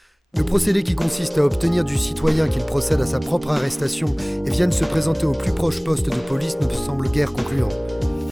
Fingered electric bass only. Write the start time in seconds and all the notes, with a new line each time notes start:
0.37 F1
1.64 F1
1.96 F1
2.28 F1
2.60 A#1
2.92 D#2
4.19 G1
4.51 G1
4.83 G1
5.15 C2
5.47 F1
6.75 F1
7.06 F1
7.39 F1
7.70 A#1
8.02 D#2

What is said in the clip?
Le procédé qui consiste à obtenir du citoyen qu'il procède à sa propre arrestation et vienne se présenter au plus proche poste de police ne me semble guère concluant.